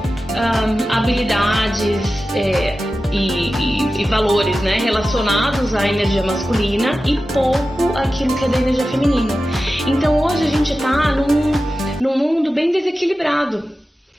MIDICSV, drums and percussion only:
0, 0, Header, 1, 2, 480
1, 0, Start_track
1, 0, Key_signature, -2, "minor"
1, 0, Tempo, 500000
1, 40, Time_signature, 4, 2, 24, 8
1, 11519, End_track
2, 0, Start_track
2, 0, Title_t, "Drums"
2, 40, Note_on_c, 9, 36, 120
2, 40, Note_on_c, 9, 54, 65
2, 45, Note_on_c, 9, 82, 47
2, 136, Note_off_c, 9, 36, 0
2, 136, Note_off_c, 9, 54, 0
2, 141, Note_off_c, 9, 82, 0
2, 165, Note_on_c, 9, 38, 111
2, 165, Note_on_c, 9, 54, 86
2, 171, Note_on_c, 9, 82, 33
2, 261, Note_off_c, 9, 38, 0
2, 261, Note_off_c, 9, 54, 0
2, 267, Note_off_c, 9, 82, 0
2, 278, Note_on_c, 9, 46, 102
2, 286, Note_on_c, 9, 82, 82
2, 374, Note_off_c, 9, 46, 0
2, 382, Note_off_c, 9, 82, 0
2, 405, Note_on_c, 9, 54, 66
2, 411, Note_on_c, 9, 82, 34
2, 501, Note_off_c, 9, 54, 0
2, 507, Note_off_c, 9, 82, 0
2, 519, Note_on_c, 9, 39, 110
2, 520, Note_on_c, 9, 36, 98
2, 520, Note_on_c, 9, 38, 113
2, 520, Note_on_c, 9, 54, 90
2, 526, Note_on_c, 9, 82, 44
2, 615, Note_off_c, 9, 39, 0
2, 616, Note_off_c, 9, 36, 0
2, 616, Note_off_c, 9, 38, 0
2, 616, Note_off_c, 9, 54, 0
2, 622, Note_off_c, 9, 82, 0
2, 652, Note_on_c, 9, 82, 32
2, 748, Note_off_c, 9, 82, 0
2, 759, Note_on_c, 9, 46, 100
2, 760, Note_on_c, 9, 38, 110
2, 760, Note_on_c, 9, 54, 81
2, 767, Note_on_c, 9, 82, 80
2, 855, Note_off_c, 9, 46, 0
2, 856, Note_off_c, 9, 38, 0
2, 856, Note_off_c, 9, 54, 0
2, 863, Note_off_c, 9, 82, 0
2, 892, Note_on_c, 9, 82, 38
2, 988, Note_off_c, 9, 82, 0
2, 1000, Note_on_c, 9, 36, 119
2, 1001, Note_on_c, 9, 38, 42
2, 1001, Note_on_c, 9, 54, 59
2, 1007, Note_on_c, 9, 82, 49
2, 1096, Note_off_c, 9, 36, 0
2, 1097, Note_off_c, 9, 38, 0
2, 1097, Note_off_c, 9, 54, 0
2, 1103, Note_off_c, 9, 82, 0
2, 1124, Note_on_c, 9, 37, 75
2, 1124, Note_on_c, 9, 39, 37
2, 1125, Note_on_c, 9, 38, 112
2, 1125, Note_on_c, 9, 54, 83
2, 1132, Note_on_c, 9, 82, 31
2, 1220, Note_off_c, 9, 37, 0
2, 1220, Note_off_c, 9, 39, 0
2, 1221, Note_off_c, 9, 38, 0
2, 1221, Note_off_c, 9, 54, 0
2, 1228, Note_off_c, 9, 82, 0
2, 1239, Note_on_c, 9, 37, 60
2, 1239, Note_on_c, 9, 46, 104
2, 1247, Note_on_c, 9, 82, 86
2, 1335, Note_off_c, 9, 37, 0
2, 1335, Note_off_c, 9, 46, 0
2, 1343, Note_off_c, 9, 82, 0
2, 1365, Note_on_c, 9, 38, 42
2, 1365, Note_on_c, 9, 54, 61
2, 1373, Note_on_c, 9, 82, 34
2, 1461, Note_off_c, 9, 38, 0
2, 1461, Note_off_c, 9, 54, 0
2, 1469, Note_off_c, 9, 82, 0
2, 1480, Note_on_c, 9, 36, 107
2, 1480, Note_on_c, 9, 38, 124
2, 1480, Note_on_c, 9, 39, 118
2, 1480, Note_on_c, 9, 54, 91
2, 1487, Note_on_c, 9, 82, 47
2, 1576, Note_off_c, 9, 36, 0
2, 1576, Note_off_c, 9, 38, 0
2, 1576, Note_off_c, 9, 39, 0
2, 1576, Note_off_c, 9, 54, 0
2, 1583, Note_off_c, 9, 82, 0
2, 1605, Note_on_c, 9, 37, 84
2, 1605, Note_on_c, 9, 42, 45
2, 1613, Note_on_c, 9, 82, 34
2, 1701, Note_off_c, 9, 37, 0
2, 1701, Note_off_c, 9, 42, 0
2, 1709, Note_off_c, 9, 82, 0
2, 1720, Note_on_c, 9, 38, 41
2, 1720, Note_on_c, 9, 46, 100
2, 1720, Note_on_c, 9, 54, 71
2, 1727, Note_on_c, 9, 82, 83
2, 1816, Note_off_c, 9, 38, 0
2, 1816, Note_off_c, 9, 46, 0
2, 1816, Note_off_c, 9, 54, 0
2, 1823, Note_off_c, 9, 82, 0
2, 1852, Note_on_c, 9, 82, 35
2, 1948, Note_off_c, 9, 82, 0
2, 1959, Note_on_c, 9, 54, 96
2, 1960, Note_on_c, 9, 36, 116
2, 1966, Note_on_c, 9, 82, 48
2, 2055, Note_off_c, 9, 54, 0
2, 2056, Note_off_c, 9, 36, 0
2, 2062, Note_off_c, 9, 82, 0
2, 2092, Note_on_c, 9, 82, 33
2, 2188, Note_off_c, 9, 82, 0
2, 2199, Note_on_c, 9, 46, 106
2, 2200, Note_on_c, 9, 54, 65
2, 2207, Note_on_c, 9, 82, 81
2, 2295, Note_off_c, 9, 46, 0
2, 2296, Note_off_c, 9, 54, 0
2, 2303, Note_off_c, 9, 82, 0
2, 2325, Note_on_c, 9, 38, 44
2, 2332, Note_on_c, 9, 82, 34
2, 2421, Note_off_c, 9, 38, 0
2, 2428, Note_off_c, 9, 82, 0
2, 2440, Note_on_c, 9, 36, 100
2, 2440, Note_on_c, 9, 38, 110
2, 2440, Note_on_c, 9, 39, 118
2, 2440, Note_on_c, 9, 54, 86
2, 2447, Note_on_c, 9, 82, 45
2, 2536, Note_off_c, 9, 36, 0
2, 2536, Note_off_c, 9, 38, 0
2, 2536, Note_off_c, 9, 39, 0
2, 2536, Note_off_c, 9, 54, 0
2, 2543, Note_off_c, 9, 82, 0
2, 2572, Note_on_c, 9, 82, 34
2, 2668, Note_off_c, 9, 82, 0
2, 2679, Note_on_c, 9, 46, 106
2, 2680, Note_on_c, 9, 38, 49
2, 2680, Note_on_c, 9, 54, 69
2, 2686, Note_on_c, 9, 82, 82
2, 2775, Note_off_c, 9, 46, 0
2, 2776, Note_off_c, 9, 38, 0
2, 2776, Note_off_c, 9, 54, 0
2, 2782, Note_off_c, 9, 82, 0
2, 2812, Note_on_c, 9, 82, 37
2, 2908, Note_off_c, 9, 82, 0
2, 2919, Note_on_c, 9, 54, 91
2, 2920, Note_on_c, 9, 36, 120
2, 2927, Note_on_c, 9, 82, 49
2, 3015, Note_off_c, 9, 54, 0
2, 3016, Note_off_c, 9, 36, 0
2, 3023, Note_off_c, 9, 82, 0
2, 3044, Note_on_c, 9, 37, 76
2, 3140, Note_off_c, 9, 37, 0
2, 3159, Note_on_c, 9, 37, 62
2, 3159, Note_on_c, 9, 46, 107
2, 3159, Note_on_c, 9, 54, 71
2, 3166, Note_on_c, 9, 82, 86
2, 3255, Note_off_c, 9, 37, 0
2, 3255, Note_off_c, 9, 46, 0
2, 3255, Note_off_c, 9, 54, 0
2, 3262, Note_off_c, 9, 82, 0
2, 3284, Note_on_c, 9, 38, 43
2, 3292, Note_on_c, 9, 82, 33
2, 3380, Note_off_c, 9, 38, 0
2, 3388, Note_off_c, 9, 82, 0
2, 3399, Note_on_c, 9, 38, 121
2, 3399, Note_on_c, 9, 54, 91
2, 3400, Note_on_c, 9, 36, 108
2, 3400, Note_on_c, 9, 39, 117
2, 3407, Note_on_c, 9, 82, 47
2, 3495, Note_off_c, 9, 38, 0
2, 3495, Note_off_c, 9, 54, 0
2, 3496, Note_off_c, 9, 36, 0
2, 3496, Note_off_c, 9, 39, 0
2, 3503, Note_off_c, 9, 82, 0
2, 3639, Note_on_c, 9, 46, 106
2, 3639, Note_on_c, 9, 54, 71
2, 3646, Note_on_c, 9, 82, 84
2, 3735, Note_off_c, 9, 46, 0
2, 3735, Note_off_c, 9, 54, 0
2, 3742, Note_off_c, 9, 82, 0
2, 3772, Note_on_c, 9, 82, 36
2, 3868, Note_off_c, 9, 82, 0
2, 3879, Note_on_c, 9, 54, 90
2, 3880, Note_on_c, 9, 36, 125
2, 3886, Note_on_c, 9, 82, 48
2, 3975, Note_off_c, 9, 54, 0
2, 3976, Note_off_c, 9, 36, 0
2, 3982, Note_off_c, 9, 82, 0
2, 4011, Note_on_c, 9, 82, 31
2, 4107, Note_off_c, 9, 82, 0
2, 4119, Note_on_c, 9, 46, 113
2, 4119, Note_on_c, 9, 54, 72
2, 4126, Note_on_c, 9, 82, 83
2, 4215, Note_off_c, 9, 46, 0
2, 4215, Note_off_c, 9, 54, 0
2, 4222, Note_off_c, 9, 82, 0
2, 4251, Note_on_c, 9, 82, 35
2, 4347, Note_off_c, 9, 82, 0
2, 4358, Note_on_c, 9, 38, 113
2, 4358, Note_on_c, 9, 54, 86
2, 4359, Note_on_c, 9, 39, 117
2, 4360, Note_on_c, 9, 36, 109
2, 4366, Note_on_c, 9, 82, 44
2, 4454, Note_off_c, 9, 38, 0
2, 4454, Note_off_c, 9, 54, 0
2, 4455, Note_off_c, 9, 39, 0
2, 4456, Note_off_c, 9, 36, 0
2, 4462, Note_off_c, 9, 82, 0
2, 4491, Note_on_c, 9, 82, 32
2, 4587, Note_off_c, 9, 82, 0
2, 4599, Note_on_c, 9, 46, 113
2, 4599, Note_on_c, 9, 54, 70
2, 4606, Note_on_c, 9, 82, 79
2, 4695, Note_off_c, 9, 46, 0
2, 4695, Note_off_c, 9, 54, 0
2, 4702, Note_off_c, 9, 82, 0
2, 4732, Note_on_c, 9, 82, 36
2, 4828, Note_off_c, 9, 82, 0
2, 4839, Note_on_c, 9, 54, 89
2, 4840, Note_on_c, 9, 36, 121
2, 4848, Note_on_c, 9, 82, 46
2, 4935, Note_off_c, 9, 54, 0
2, 4936, Note_off_c, 9, 36, 0
2, 4944, Note_off_c, 9, 82, 0
2, 4964, Note_on_c, 9, 38, 61
2, 4965, Note_on_c, 9, 37, 73
2, 4965, Note_on_c, 9, 39, 38
2, 5060, Note_off_c, 9, 38, 0
2, 5061, Note_off_c, 9, 37, 0
2, 5061, Note_off_c, 9, 39, 0
2, 5079, Note_on_c, 9, 54, 70
2, 5080, Note_on_c, 9, 37, 61
2, 5080, Note_on_c, 9, 46, 112
2, 5087, Note_on_c, 9, 82, 78
2, 5175, Note_off_c, 9, 54, 0
2, 5176, Note_off_c, 9, 37, 0
2, 5176, Note_off_c, 9, 46, 0
2, 5183, Note_off_c, 9, 82, 0
2, 5212, Note_on_c, 9, 82, 33
2, 5308, Note_off_c, 9, 82, 0
2, 5319, Note_on_c, 9, 38, 122
2, 5319, Note_on_c, 9, 39, 125
2, 5319, Note_on_c, 9, 54, 92
2, 5320, Note_on_c, 9, 36, 113
2, 5327, Note_on_c, 9, 82, 45
2, 5415, Note_off_c, 9, 38, 0
2, 5415, Note_off_c, 9, 39, 0
2, 5415, Note_off_c, 9, 54, 0
2, 5416, Note_off_c, 9, 36, 0
2, 5423, Note_off_c, 9, 82, 0
2, 5445, Note_on_c, 9, 42, 47
2, 5541, Note_off_c, 9, 42, 0
2, 5560, Note_on_c, 9, 38, 43
2, 5560, Note_on_c, 9, 46, 111
2, 5560, Note_on_c, 9, 54, 69
2, 5567, Note_on_c, 9, 82, 83
2, 5656, Note_off_c, 9, 38, 0
2, 5656, Note_off_c, 9, 46, 0
2, 5656, Note_off_c, 9, 54, 0
2, 5663, Note_off_c, 9, 82, 0
2, 5693, Note_on_c, 9, 82, 35
2, 5789, Note_off_c, 9, 82, 0
2, 5800, Note_on_c, 9, 36, 125
2, 5800, Note_on_c, 9, 54, 92
2, 5807, Note_on_c, 9, 82, 45
2, 5896, Note_off_c, 9, 36, 0
2, 5896, Note_off_c, 9, 54, 0
2, 5903, Note_off_c, 9, 82, 0
2, 5933, Note_on_c, 9, 82, 32
2, 6029, Note_off_c, 9, 82, 0
2, 6040, Note_on_c, 9, 46, 112
2, 6040, Note_on_c, 9, 54, 67
2, 6047, Note_on_c, 9, 82, 77
2, 6136, Note_off_c, 9, 46, 0
2, 6136, Note_off_c, 9, 54, 0
2, 6143, Note_off_c, 9, 82, 0
2, 6166, Note_on_c, 9, 38, 45
2, 6173, Note_on_c, 9, 82, 33
2, 6262, Note_off_c, 9, 38, 0
2, 6269, Note_off_c, 9, 82, 0
2, 6280, Note_on_c, 9, 36, 108
2, 6280, Note_on_c, 9, 38, 115
2, 6280, Note_on_c, 9, 39, 118
2, 6280, Note_on_c, 9, 54, 90
2, 6288, Note_on_c, 9, 82, 42
2, 6376, Note_off_c, 9, 36, 0
2, 6376, Note_off_c, 9, 38, 0
2, 6376, Note_off_c, 9, 39, 0
2, 6376, Note_off_c, 9, 54, 0
2, 6384, Note_off_c, 9, 82, 0
2, 6413, Note_on_c, 9, 82, 31
2, 6509, Note_off_c, 9, 82, 0
2, 6520, Note_on_c, 9, 38, 48
2, 6520, Note_on_c, 9, 46, 106
2, 6520, Note_on_c, 9, 54, 69
2, 6528, Note_on_c, 9, 82, 75
2, 6616, Note_off_c, 9, 38, 0
2, 6616, Note_off_c, 9, 46, 0
2, 6616, Note_off_c, 9, 54, 0
2, 6624, Note_off_c, 9, 82, 0
2, 6653, Note_on_c, 9, 82, 35
2, 6749, Note_off_c, 9, 82, 0
2, 6760, Note_on_c, 9, 36, 127
2, 6761, Note_on_c, 9, 54, 86
2, 6768, Note_on_c, 9, 82, 45
2, 6856, Note_off_c, 9, 36, 0
2, 6857, Note_off_c, 9, 54, 0
2, 6864, Note_off_c, 9, 82, 0
2, 6885, Note_on_c, 9, 37, 80
2, 6981, Note_off_c, 9, 37, 0
2, 7000, Note_on_c, 9, 37, 65
2, 7000, Note_on_c, 9, 46, 115
2, 7001, Note_on_c, 9, 54, 71
2, 7007, Note_on_c, 9, 82, 78
2, 7096, Note_off_c, 9, 37, 0
2, 7096, Note_off_c, 9, 46, 0
2, 7097, Note_off_c, 9, 54, 0
2, 7103, Note_off_c, 9, 82, 0
2, 7125, Note_on_c, 9, 38, 41
2, 7133, Note_on_c, 9, 82, 31
2, 7221, Note_off_c, 9, 38, 0
2, 7229, Note_off_c, 9, 82, 0
2, 7239, Note_on_c, 9, 38, 120
2, 7239, Note_on_c, 9, 54, 89
2, 7240, Note_on_c, 9, 36, 116
2, 7240, Note_on_c, 9, 39, 118
2, 7247, Note_on_c, 9, 82, 44
2, 7335, Note_off_c, 9, 38, 0
2, 7335, Note_off_c, 9, 54, 0
2, 7336, Note_off_c, 9, 36, 0
2, 7336, Note_off_c, 9, 39, 0
2, 7343, Note_off_c, 9, 82, 0
2, 7479, Note_on_c, 9, 46, 113
2, 7479, Note_on_c, 9, 54, 66
2, 7487, Note_on_c, 9, 82, 80
2, 7575, Note_off_c, 9, 46, 0
2, 7575, Note_off_c, 9, 54, 0
2, 7583, Note_off_c, 9, 82, 0
2, 7612, Note_on_c, 9, 82, 33
2, 7708, Note_off_c, 9, 82, 0
2, 7720, Note_on_c, 9, 36, 124
2, 7720, Note_on_c, 9, 54, 91
2, 7727, Note_on_c, 9, 82, 42
2, 7816, Note_off_c, 9, 36, 0
2, 7816, Note_off_c, 9, 54, 0
2, 7823, Note_off_c, 9, 82, 0
2, 7853, Note_on_c, 9, 82, 30
2, 7949, Note_off_c, 9, 82, 0
2, 7959, Note_on_c, 9, 54, 68
2, 7960, Note_on_c, 9, 46, 112
2, 7968, Note_on_c, 9, 82, 77
2, 8055, Note_off_c, 9, 54, 0
2, 8056, Note_off_c, 9, 46, 0
2, 8064, Note_off_c, 9, 82, 0
2, 8093, Note_on_c, 9, 82, 31
2, 8189, Note_off_c, 9, 82, 0
2, 8198, Note_on_c, 9, 38, 115
2, 8198, Note_on_c, 9, 54, 88
2, 8200, Note_on_c, 9, 36, 110
2, 8200, Note_on_c, 9, 39, 115
2, 8207, Note_on_c, 9, 82, 41
2, 8294, Note_off_c, 9, 38, 0
2, 8294, Note_off_c, 9, 54, 0
2, 8296, Note_off_c, 9, 36, 0
2, 8296, Note_off_c, 9, 39, 0
2, 8303, Note_off_c, 9, 82, 0
2, 8332, Note_on_c, 9, 82, 31
2, 8428, Note_off_c, 9, 82, 0
2, 8440, Note_on_c, 9, 54, 70
2, 8441, Note_on_c, 9, 46, 113
2, 8448, Note_on_c, 9, 82, 73
2, 8536, Note_off_c, 9, 54, 0
2, 8537, Note_off_c, 9, 46, 0
2, 8544, Note_off_c, 9, 82, 0
2, 8573, Note_on_c, 9, 82, 35
2, 8669, Note_off_c, 9, 82, 0
2, 8680, Note_on_c, 9, 36, 124
2, 8680, Note_on_c, 9, 54, 90
2, 8688, Note_on_c, 9, 82, 45
2, 8776, Note_off_c, 9, 36, 0
2, 8776, Note_off_c, 9, 54, 0
2, 8784, Note_off_c, 9, 82, 0
2, 8805, Note_on_c, 9, 38, 62
2, 8806, Note_on_c, 9, 37, 83
2, 8806, Note_on_c, 9, 39, 36
2, 8814, Note_on_c, 9, 82, 29
2, 8901, Note_off_c, 9, 38, 0
2, 8902, Note_off_c, 9, 37, 0
2, 8902, Note_off_c, 9, 39, 0
2, 8910, Note_off_c, 9, 82, 0
2, 8920, Note_on_c, 9, 37, 65
2, 8920, Note_on_c, 9, 46, 107
2, 8920, Note_on_c, 9, 54, 72
2, 8928, Note_on_c, 9, 82, 80
2, 9016, Note_off_c, 9, 37, 0
2, 9016, Note_off_c, 9, 46, 0
2, 9016, Note_off_c, 9, 54, 0
2, 9024, Note_off_c, 9, 82, 0
2, 9053, Note_on_c, 9, 82, 32
2, 9149, Note_off_c, 9, 82, 0
2, 9160, Note_on_c, 9, 36, 114
2, 9160, Note_on_c, 9, 38, 110
2, 9160, Note_on_c, 9, 39, 116
2, 9160, Note_on_c, 9, 54, 83
2, 9168, Note_on_c, 9, 82, 42
2, 9256, Note_off_c, 9, 36, 0
2, 9256, Note_off_c, 9, 38, 0
2, 9256, Note_off_c, 9, 39, 0
2, 9256, Note_off_c, 9, 54, 0
2, 9264, Note_off_c, 9, 82, 0
2, 9285, Note_on_c, 9, 37, 89
2, 9381, Note_off_c, 9, 37, 0
2, 9400, Note_on_c, 9, 38, 44
2, 9400, Note_on_c, 9, 46, 113
2, 9400, Note_on_c, 9, 54, 59
2, 9408, Note_on_c, 9, 82, 74
2, 9496, Note_off_c, 9, 38, 0
2, 9496, Note_off_c, 9, 46, 0
2, 9496, Note_off_c, 9, 54, 0
2, 9504, Note_off_c, 9, 82, 0
2, 9533, Note_on_c, 9, 82, 32
2, 9629, Note_off_c, 9, 82, 0
2, 9639, Note_on_c, 9, 54, 93
2, 9640, Note_on_c, 9, 36, 124
2, 9648, Note_on_c, 9, 82, 44
2, 9735, Note_off_c, 9, 54, 0
2, 9736, Note_off_c, 9, 36, 0
2, 9744, Note_off_c, 9, 82, 0
2, 9774, Note_on_c, 9, 82, 31
2, 9870, Note_off_c, 9, 82, 0
2, 9879, Note_on_c, 9, 54, 68
2, 9880, Note_on_c, 9, 46, 109
2, 9880, Note_on_c, 9, 51, 80
2, 9888, Note_on_c, 9, 82, 76
2, 9975, Note_off_c, 9, 54, 0
2, 9976, Note_off_c, 9, 46, 0
2, 9976, Note_off_c, 9, 51, 0
2, 9984, Note_off_c, 9, 82, 0
2, 10004, Note_on_c, 9, 38, 46
2, 10012, Note_on_c, 9, 82, 33
2, 10100, Note_off_c, 9, 38, 0
2, 10108, Note_off_c, 9, 82, 0
2, 10119, Note_on_c, 9, 38, 109
2, 10119, Note_on_c, 9, 54, 88
2, 10120, Note_on_c, 9, 36, 102
2, 10120, Note_on_c, 9, 39, 109
2, 10128, Note_on_c, 9, 82, 42
2, 10215, Note_off_c, 9, 38, 0
2, 10215, Note_off_c, 9, 54, 0
2, 10216, Note_off_c, 9, 36, 0
2, 10216, Note_off_c, 9, 39, 0
2, 10224, Note_off_c, 9, 82, 0
2, 10253, Note_on_c, 9, 82, 30
2, 10349, Note_off_c, 9, 82, 0
2, 10360, Note_on_c, 9, 38, 49
2, 10360, Note_on_c, 9, 54, 68
2, 10361, Note_on_c, 9, 46, 101
2, 10361, Note_on_c, 9, 51, 81
2, 10368, Note_on_c, 9, 82, 72
2, 10456, Note_off_c, 9, 38, 0
2, 10456, Note_off_c, 9, 54, 0
2, 10457, Note_off_c, 9, 46, 0
2, 10457, Note_off_c, 9, 51, 0
2, 10464, Note_off_c, 9, 82, 0
2, 10493, Note_on_c, 9, 82, 34
2, 10589, Note_off_c, 9, 82, 0
2, 10599, Note_on_c, 9, 54, 92
2, 10600, Note_on_c, 9, 36, 119
2, 10608, Note_on_c, 9, 82, 43
2, 10695, Note_off_c, 9, 54, 0
2, 10696, Note_off_c, 9, 36, 0
2, 10704, Note_off_c, 9, 82, 0
2, 10726, Note_on_c, 9, 37, 83
2, 10822, Note_off_c, 9, 37, 0
2, 10839, Note_on_c, 9, 54, 71
2, 10841, Note_on_c, 9, 37, 69
2, 10841, Note_on_c, 9, 46, 109
2, 10841, Note_on_c, 9, 51, 84
2, 10848, Note_on_c, 9, 82, 78
2, 10935, Note_off_c, 9, 54, 0
2, 10937, Note_off_c, 9, 37, 0
2, 10937, Note_off_c, 9, 46, 0
2, 10937, Note_off_c, 9, 51, 0
2, 10944, Note_off_c, 9, 82, 0
2, 10964, Note_on_c, 9, 38, 42
2, 10973, Note_on_c, 9, 82, 32
2, 11060, Note_off_c, 9, 38, 0
2, 11069, Note_off_c, 9, 82, 0
2, 11079, Note_on_c, 9, 38, 125
2, 11079, Note_on_c, 9, 54, 94
2, 11080, Note_on_c, 9, 36, 112
2, 11080, Note_on_c, 9, 39, 110
2, 11088, Note_on_c, 9, 82, 43
2, 11175, Note_off_c, 9, 38, 0
2, 11175, Note_off_c, 9, 54, 0
2, 11176, Note_off_c, 9, 36, 0
2, 11176, Note_off_c, 9, 39, 0
2, 11184, Note_off_c, 9, 82, 0
2, 11320, Note_on_c, 9, 46, 106
2, 11320, Note_on_c, 9, 51, 81
2, 11320, Note_on_c, 9, 54, 68
2, 11328, Note_on_c, 9, 82, 78
2, 11416, Note_off_c, 9, 46, 0
2, 11416, Note_off_c, 9, 51, 0
2, 11416, Note_off_c, 9, 54, 0
2, 11424, Note_off_c, 9, 82, 0
2, 11454, Note_on_c, 9, 82, 32
2, 11519, Note_off_c, 9, 82, 0
2, 11519, End_track
0, 0, End_of_file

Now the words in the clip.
um, habilidades é, e, e, e, valores né, relacionados à energia masculina e pouco aquilo que é da energia feminina. Então hoje a gente está num, num mundo bem desequilibrado.